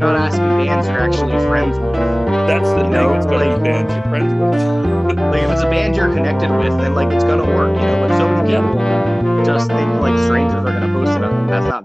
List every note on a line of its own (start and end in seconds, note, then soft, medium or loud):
0.00 0.14 A#2 loud
0.00 0.25 D#3 loud
0.00 0.27 A#3 medium
0.00 0.24 D#4 medium
0.00 0.28 A4 medium
0.00 0.28 A#4 medium
0.18 0.93 G2 medium
0.26 0.33 G3 medium
0.33 0.46 F3 medium
0.33 0.65 F3 loud
0.33 0.46 F4 medium
0.33 0.65 F4 medium
0.33 0.47 F5 medium
0.50 0.76 F3 medium
0.50 0.76 F4 medium
0.50 0.76 F5 medium
0.66 0.81 F3 loud
0.66 0.81 F4 medium
0.82 0.97 G2 medium
0.82 0.97 G3 loud
0.82 1.08 B3 medium
0.82 1.09 B4 medium
0.82 1.09 D5 medium
0.98 1.43 D2 medium
0.98 1.13 F3 medium
0.98 1.13 F4 medium
1.13 1.23 D3 medium
1.13 1.27 B3 medium
1.13 1.23 D4 medium
1.13 1.27 B4 medium
1.13 1.27 D5 medium
1.30 1.61 D3 loud
1.30 1.56 B3 medium
1.30 1.61 D4 medium
1.30 1.57 B4 medium
1.30 1.57 D5 medium
1.46 2.21 C2 medium
1.62 1.89 G3 medium
1.62 1.89 G4 medium
1.62 1.89 A#4 medium
1.80 1.94 A#2 medium
1.80 1.95 A#3 medium
1.94 2.25 A#2 loud
1.94 2.21 E3 medium
1.94 2.25 A#3 medium
1.94 2.21 E4 medium
1.94 2.21 E5 medium
2.27 2.72 G2 medium
2.27 2.58 G2 medium
2.27 2.53 G3 medium
2.27 2.57 G3 loud
2.27 2.53 G4 medium
2.27 2.53 A#4 medium
2.59 2.90 G2 medium
2.59 2.89 G3 loud
2.59 2.86 G3 medium
2.59 2.86 G4 medium
2.59 2.86 A#4 medium
2.75 3.50 F2 medium
2.92 3.05 D#3 medium
2.92 3.24 F3 medium
2.92 3.05 D#4 medium
2.92 3.24 F4 medium
2.92 3.05 D#5 medium
3.08 3.35 D#3 medium
3.08 3.35 D#4 medium
3.08 3.35 D#5 medium
3.24 3.54 D3 medium
3.24 3.55 D4 medium
3.41 3.67 A3 medium
3.41 3.67 A4 medium
3.41 3.68 C5 medium
3.56 3.86 A2 medium
3.56 3.92 D#3 medium
3.56 3.92 D#4 medium
3.73 3.86 A3 medium
3.73 3.86 A4 medium
3.73 3.86 C5 medium
3.88 4.03 A2 medium
3.88 4.15 A3 medium
3.88 4.15 A4 medium
3.88 4.15 C5 medium
4.05 4.80 A#2 medium
4.20 4.47 F3 medium
4.20 4.47 F4 medium
4.20 4.47 G4 medium
4.39 4.53 F3 medium
4.39 4.53 F4 medium
4.52 4.79 D3 medium
4.52 4.86 D3 medium
4.52 4.79 D4 medium
4.52 4.86 D4 medium
4.52 4.79 D5 medium
4.83 5.30 F2 loud
4.83 5.01 G2 medium
4.83 5.11 F3 medium
4.83 5.01 G3 medium
4.83 5.11 F4 medium
4.83 5.11 G4 medium
5.03 5.10 F3 medium
5.03 5.10 F4 medium
5.17 5.48 D3 medium
5.17 5.44 F3 medium
5.17 5.48 D4 medium
5.17 5.44 F4 medium
5.17 5.44 G4 medium
5.33 6.08 C2 medium
5.49 5.63 E3 medium
5.49 5.82 E3 loud
5.49 5.63 E4 medium
5.49 5.82 E4 medium
5.49 5.63 E5 medium
5.64 5.91 E3 medium
5.64 5.92 E4 medium
5.64 5.92 E5 medium
5.83 5.98 E3 medium
5.83 5.98 E4 medium
5.97 6.14 F3 medium
5.97 6.24 G3 medium
5.97 6.13 F4 medium
5.97 6.24 G4 medium
5.97 6.24 A#4 medium
6.14 6.59 G2 loud
6.14 6.30 E3 medium
6.14 6.30 E4 medium
6.30 6.46 C3 medium
6.30 6.44 G3 medium
6.30 6.46 C4 medium
6.30 6.44 G4 medium
6.30 6.44 A#4 medium
6.46 6.77 C3 medium
6.46 6.73 G3 medium
6.46 6.77 C4 medium
6.46 6.73 G4 medium
6.46 6.73 A#4 medium
6.62 7.38 F2 medium
6.79 7.05 A#3 medium
6.79 7.05 A#4 medium
6.79 7.06 C5 medium
6.95 7.11 A#2 medium
6.95 7.10 A#3 medium
7.10 7.42 A#2 medium
7.10 7.37 F3 medium
7.10 7.42 A#3 medium
7.10 7.37 F4 medium
7.10 7.38 F5 medium
7.43 7.89 F2 loud
7.43 7.74 G2 medium
7.43 7.74 G3 loud
7.43 7.70 A3 medium
7.43 7.70 A4 medium
7.43 7.70 C5 medium
7.76 8.07 G2 medium
7.76 8.07 G3 loud
7.76 8.02 A3 medium
7.76 8.03 A4 medium
7.76 8.03 C5 medium
7.93 8.68 G2 medium
8.07 8.21 D3 medium
8.07 8.39 F3 loud
8.07 8.22 D4 medium
8.07 8.38 F4 medium
8.07 8.22 D5 medium
8.24 8.51 D3 medium
8.24 8.51 D4 medium
8.24 8.51 D5 medium
8.40 8.73 A2 medium
8.40 8.73 A3 loud
8.58 8.84 F3 medium
8.58 8.84 F4 medium
8.58 8.84 G4 medium
8.72 9.18 G2 medium
8.72 9.03 A#2 loud
8.72 9.18 G3 loud
8.89 9.03 F3 medium
8.89 9.03 F4 medium
8.89 9.03 G4 medium
9.04 9.20 A2 medium
9.04 9.32 F3 medium
9.04 9.32 F4 medium
9.04 9.33 G4 medium
9.21 9.96 A#2 medium
9.21 9.52 F3 loud
9.21 9.51 F4 medium
9.38 9.64 A#3 medium
9.38 9.65 A4 medium
9.38 9.64 A#4 medium
9.54 9.61 A#2 medium
9.54 9.61 A#3 loud
9.69 9.99 A#2 medium
9.69 9.96 F3 medium
9.69 9.99 A3 loud
9.69 9.96 F4 medium
9.69 9.96 F5 medium
10.01 10.47 F2 medium
10.01 10.47 A#2 medium
10.01 10.47 A#3 loud
10.01 10.29 A#3 medium
10.01 10.29 A4 medium
10.01 10.29 A#4 medium
10.34 10.60 A#3 medium
10.34 10.61 A4 medium
10.34 10.61 A#4 medium
10.50 11.25 G2 medium
10.50 10.58 A#2 medium
10.50 10.58 A#3 medium
10.67 10.80 F3 medium
10.67 10.80 F4 medium
10.67 10.80 F5 medium
10.82 11.09 F3 medium
10.82 11.09 F4 medium
10.82 11.09 F5 medium
11.01 11.15 D3 medium
11.01 11.16 D4 loud
11.15 11.47 A2 medium
11.15 11.48 A3 loud
11.15 11.41 B3 medium
11.15 11.42 B4 medium
11.15 11.42 D5 medium
11.31 11.61 B2 medium
11.48 11.71 G2 medium
11.48 11.71 G3 medium
11.48 11.61 B3 medium
11.48 11.61 B4 medium
11.48 11.61 D5 medium
11.64 11.71 D2 medium
11.64 11.71 B3 medium
11.64 11.71 B4 medium
11.64 11.71 D5 medium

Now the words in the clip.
not asking bands you're actually friends with. That's the You thing. know, it's got to like- be bands you're friends with. Like if it's a band you're connected with, then like it's gonna work, you know. But so many Yeah. people just think like strangers are gonna post about them, and that's not